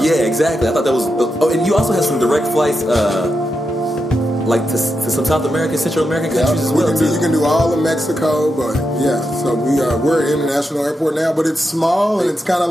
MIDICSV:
0, 0, Header, 1, 4, 480
1, 0, Start_track
1, 0, Key_signature, -1, "minor"
1, 0, Tempo, 580271
1, 1473, Time_signature, 4, 2, 24, 8
1, 8670, End_track
2, 0, Start_track
2, 0, Title_t, "Handpan"
2, 0, Program_c, 0, 114
2, 0, Note_on_c, 0, 50, 79
2, 35, Note_on_c, 0, 62, 80
2, 159, Note_on_c, 0, 65, 61
2, 160, Note_off_c, 0, 62, 0
2, 399, Note_off_c, 0, 65, 0
2, 400, Note_on_c, 0, 62, 70
2, 512, Note_on_c, 0, 65, 81
2, 513, Note_off_c, 0, 62, 0
2, 750, Note_on_c, 0, 62, 72
2, 753, Note_off_c, 0, 65, 0
2, 878, Note_off_c, 0, 62, 0
2, 886, Note_on_c, 0, 65, 61
2, 1122, Note_on_c, 0, 62, 74
2, 1123, Note_off_c, 0, 65, 0
2, 1234, Note_off_c, 0, 62, 0
2, 1236, Note_on_c, 0, 65, 72
2, 1441, Note_off_c, 0, 50, 0
2, 1473, Note_on_c, 0, 50, 76
2, 1475, Note_off_c, 0, 65, 0
2, 1476, Note_on_c, 0, 62, 84
2, 1601, Note_off_c, 0, 62, 0
2, 1601, Note_on_c, 0, 69, 70
2, 1841, Note_off_c, 0, 69, 0
2, 1843, Note_on_c, 0, 57, 68
2, 1953, Note_on_c, 0, 65, 83
2, 1955, Note_off_c, 0, 57, 0
2, 2194, Note_off_c, 0, 65, 0
2, 2195, Note_on_c, 0, 62, 76
2, 2321, Note_off_c, 0, 62, 0
2, 2322, Note_on_c, 0, 69, 63
2, 2562, Note_off_c, 0, 69, 0
2, 2563, Note_on_c, 0, 62, 73
2, 2676, Note_off_c, 0, 62, 0
2, 2681, Note_on_c, 0, 65, 76
2, 2918, Note_off_c, 0, 65, 0
2, 2921, Note_on_c, 0, 62, 77
2, 3045, Note_off_c, 0, 62, 0
2, 3049, Note_on_c, 0, 65, 75
2, 3285, Note_on_c, 0, 62, 64
2, 3286, Note_off_c, 0, 65, 0
2, 3362, Note_off_c, 0, 50, 0
2, 3392, Note_on_c, 0, 45, 85
2, 3397, Note_off_c, 0, 62, 0
2, 3403, Note_on_c, 0, 60, 94
2, 3640, Note_off_c, 0, 60, 0
2, 3645, Note_on_c, 0, 62, 77
2, 3876, Note_on_c, 0, 60, 78
2, 3880, Note_off_c, 0, 62, 0
2, 4000, Note_on_c, 0, 62, 69
2, 4002, Note_off_c, 0, 60, 0
2, 4237, Note_on_c, 0, 60, 76
2, 4241, Note_off_c, 0, 62, 0
2, 4353, Note_off_c, 0, 60, 0
2, 4356, Note_on_c, 0, 62, 85
2, 4590, Note_on_c, 0, 60, 74
2, 4596, Note_off_c, 0, 62, 0
2, 4720, Note_off_c, 0, 60, 0
2, 4721, Note_on_c, 0, 62, 63
2, 4961, Note_on_c, 0, 60, 72
2, 4962, Note_off_c, 0, 62, 0
2, 5072, Note_on_c, 0, 62, 71
2, 5075, Note_off_c, 0, 60, 0
2, 5282, Note_off_c, 0, 45, 0
2, 5314, Note_off_c, 0, 62, 0
2, 5314, Note_on_c, 0, 60, 92
2, 5320, Note_on_c, 0, 45, 75
2, 5442, Note_off_c, 0, 60, 0
2, 5445, Note_on_c, 0, 69, 63
2, 5684, Note_off_c, 0, 69, 0
2, 5686, Note_on_c, 0, 57, 71
2, 5798, Note_off_c, 0, 57, 0
2, 5799, Note_on_c, 0, 62, 90
2, 6038, Note_off_c, 0, 62, 0
2, 6039, Note_on_c, 0, 60, 72
2, 6161, Note_on_c, 0, 69, 73
2, 6164, Note_off_c, 0, 60, 0
2, 6402, Note_off_c, 0, 69, 0
2, 6403, Note_on_c, 0, 60, 72
2, 6516, Note_off_c, 0, 60, 0
2, 6516, Note_on_c, 0, 62, 74
2, 6756, Note_off_c, 0, 62, 0
2, 6760, Note_on_c, 0, 60, 76
2, 6884, Note_off_c, 0, 60, 0
2, 6888, Note_on_c, 0, 62, 70
2, 7120, Note_on_c, 0, 60, 64
2, 7125, Note_off_c, 0, 62, 0
2, 7204, Note_off_c, 0, 45, 0
2, 7232, Note_on_c, 0, 50, 74
2, 7234, Note_off_c, 0, 60, 0
2, 7236, Note_on_c, 0, 62, 90
2, 7475, Note_off_c, 0, 62, 0
2, 7477, Note_on_c, 0, 65, 75
2, 7712, Note_on_c, 0, 62, 76
2, 7716, Note_off_c, 0, 65, 0
2, 7840, Note_off_c, 0, 62, 0
2, 7841, Note_on_c, 0, 65, 65
2, 8078, Note_on_c, 0, 62, 77
2, 8080, Note_off_c, 0, 65, 0
2, 8192, Note_off_c, 0, 62, 0
2, 8193, Note_on_c, 0, 65, 78
2, 8433, Note_off_c, 0, 65, 0
2, 8434, Note_on_c, 0, 62, 76
2, 8560, Note_off_c, 0, 62, 0
2, 8563, Note_on_c, 0, 65, 65
2, 8670, Note_off_c, 0, 50, 0
2, 8670, Note_off_c, 0, 65, 0
2, 8670, End_track
3, 0, Start_track
3, 0, Title_t, "French horn section"
3, 0, Program_c, 1, 60
3, 0, Note_on_c, 1, 50, 80
3, 0, Note_on_c, 1, 57, 78
3, 0, Note_on_c, 1, 65, 82
3, 3363, Note_off_c, 1, 65, 0
3, 3365, Note_off_c, 1, 50, 0
3, 3397, Note_on_c, 1, 60, 88
3, 3398, Note_on_c, 1, 52, 78
3, 5283, Note_off_c, 1, 57, 0
3, 5318, Note_on_c, 1, 55, 66
3, 7203, Note_off_c, 1, 52, 0
3, 7203, Note_off_c, 1, 60, 0
3, 7217, Note_off_c, 1, 55, 0
3, 7234, Note_on_c, 1, 65, 89
3, 7237, Note_on_c, 1, 57, 77
3, 7238, Note_on_c, 1, 50, 70
3, 8670, Note_off_c, 1, 50, 0
3, 8670, Note_off_c, 1, 57, 0
3, 8670, Note_off_c, 1, 65, 0
3, 8670, End_track
4, 0, Start_track
4, 0, Title_t, "Cajon"
4, 169, Note_on_c, 9, 38, 17
4, 251, Note_off_c, 9, 38, 0
4, 402, Note_on_c, 9, 38, 40
4, 485, Note_off_c, 9, 38, 0
4, 508, Note_on_c, 9, 36, 54
4, 508, Note_on_c, 9, 38, 18
4, 591, Note_off_c, 9, 36, 0
4, 591, Note_off_c, 9, 38, 0
4, 649, Note_on_c, 9, 38, 17
4, 731, Note_off_c, 9, 38, 0
4, 1364, Note_on_c, 9, 38, 40
4, 1447, Note_off_c, 9, 38, 0
4, 1473, Note_on_c, 9, 36, 55
4, 1556, Note_off_c, 9, 36, 0
4, 2080, Note_on_c, 9, 38, 17
4, 2163, Note_off_c, 9, 38, 0
4, 2323, Note_on_c, 9, 38, 45
4, 2406, Note_off_c, 9, 38, 0
4, 2444, Note_on_c, 9, 36, 57
4, 2444, Note_on_c, 9, 38, 20
4, 2527, Note_off_c, 9, 36, 0
4, 2527, Note_off_c, 9, 38, 0
4, 2565, Note_on_c, 9, 38, 16
4, 2647, Note_off_c, 9, 38, 0
4, 3288, Note_on_c, 9, 38, 40
4, 3370, Note_off_c, 9, 38, 0
4, 3400, Note_on_c, 9, 36, 64
4, 3483, Note_off_c, 9, 36, 0
4, 4009, Note_on_c, 9, 38, 19
4, 4092, Note_off_c, 9, 38, 0
4, 4249, Note_on_c, 9, 38, 45
4, 4332, Note_off_c, 9, 38, 0
4, 4366, Note_on_c, 9, 36, 58
4, 4366, Note_on_c, 9, 38, 19
4, 4449, Note_off_c, 9, 36, 0
4, 4449, Note_off_c, 9, 38, 0
4, 4488, Note_on_c, 9, 38, 17
4, 4571, Note_off_c, 9, 38, 0
4, 5214, Note_on_c, 9, 38, 39
4, 5296, Note_off_c, 9, 38, 0
4, 5320, Note_on_c, 9, 36, 51
4, 5403, Note_off_c, 9, 36, 0
4, 5566, Note_on_c, 9, 38, 19
4, 5649, Note_off_c, 9, 38, 0
4, 5926, Note_on_c, 9, 38, 17
4, 6008, Note_off_c, 9, 38, 0
4, 6162, Note_on_c, 9, 38, 49
4, 6245, Note_off_c, 9, 38, 0
4, 6282, Note_on_c, 9, 36, 57
4, 6365, Note_off_c, 9, 36, 0
4, 6766, Note_on_c, 9, 38, 17
4, 6849, Note_off_c, 9, 38, 0
4, 7123, Note_on_c, 9, 38, 35
4, 7205, Note_off_c, 9, 38, 0
4, 7237, Note_on_c, 9, 36, 55
4, 7320, Note_off_c, 9, 36, 0
4, 7847, Note_on_c, 9, 38, 18
4, 7930, Note_off_c, 9, 38, 0
4, 8087, Note_on_c, 9, 38, 47
4, 8170, Note_off_c, 9, 38, 0
4, 8193, Note_on_c, 9, 36, 60
4, 8193, Note_on_c, 9, 38, 18
4, 8276, Note_off_c, 9, 36, 0
4, 8276, Note_off_c, 9, 38, 0
4, 8318, Note_on_c, 9, 38, 18
4, 8401, Note_off_c, 9, 38, 0
4, 8670, End_track
0, 0, End_of_file